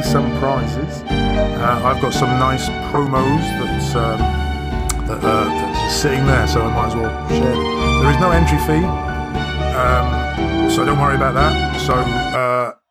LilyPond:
<<
  \new Staff \with { instrumentName = "Violin section" } { \time 2/4 \key d \phrygian \tempo 4 = 116 << { r2 | r2 | r2 | r2 |
r2 | <g'' ees'''>2 | <fis'' d'''>2 | <g'' ees'''>2 |
<fis'' d'''>2~ | <fis'' d'''>2 | <g'' cis'''>2 | <d'' c'''>2 | } \\ { r2 | r2 | r2 | r2 |
r2 | bes'2 | a'2 | bes'2 |
a'2~ | a'2~ | a'2 | fis'2 | } >> }
  \new Staff \with { instrumentName = "Violin section" } { \time 2/4 \key d \phrygian d''4. r8 | g''8 ees''8 d''8 g''8 | fis''4. r8 | a''8 g''4 fis''8~ |
fis''4. r8 | g''8 a''8 bes''8 fis''8~ | fis''4 r4 | bes''8 c'''8 d'''8 a''8~ |
a''4 r4 | fis''8 ees''8 d''8 fis''8 | g''4. r8 | \tuplet 3/2 { fis''8. r16 fis''8 } fis''4 | }
  \new Staff \with { instrumentName = "Harp" } { \time 2/4 \key d \phrygian r2 | r2 | r2 | r2 |
r2 | g'8 g'8 ees''8 g'''8 | fis'8 fis'8 d''8 fis'''8 | g'8 g'8 ees''8 g'''8 |
fis'8 fis'8 d''8 fis'''8 | fis'8 fis'8 d''8 fis'''8 | g'8 g'8 e''8 g'''8 | fis'8 fis'8 d''8 fis'''8 | }
  \new Staff \with { instrumentName = "Nylon-string guitar" } { \time 2/4 \key d \phrygian <d bes d' g'>4 <d a c' fis'>4 | <g, d g bes d' g'>4 <g bes d' g'>4 | <d a d' fis'>4 <d a d' fis'>4 | <a, e g cis' g'>4 <e g cis' g'>8 <g cis' g'>8 |
<d a d' fis'>4 <d a d' fis'>4 | <ees bes ees' g'>4 <ees bes ees' g'>8 <bes ees' g'>8 | <d a d' fis'>4 <d a d' fis'>4 | <ees bes ees' g'>4 <ees bes ees' g'>4 |
<d a d' fis'>4 <d a d' fis'>4 | <d a d' fis'>4 <d a d' fis'>8 <a d' fis'>8 | <a, e g cis' e'>4 <e g cis' e'>8 <g cis' e'>8 | <d a c' fis'>4 <d a c' fis'>4 | }
  \new Staff \with { instrumentName = "Upright bass" } { \clef bass \time 2/4 \key d \phrygian d,4 d,4 | g,,4 d,4 | d,4 a,,4 | a,,4 cis,4 |
d,4 a,,4 | ees,4 bes,,4 | d,4 d,4 | ees,4 cis,4 |
d,8 a,8 fis,8 d,8 | d,4 d,4 | a,,4 cis,4 | d,4 a,,4 | }
>>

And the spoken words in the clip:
some prizes. Uh, I've got some nice promos that's um, that uh, that are just sitting there, so I might as well share them. There is no entry fee, um, so don't worry about that. So uh,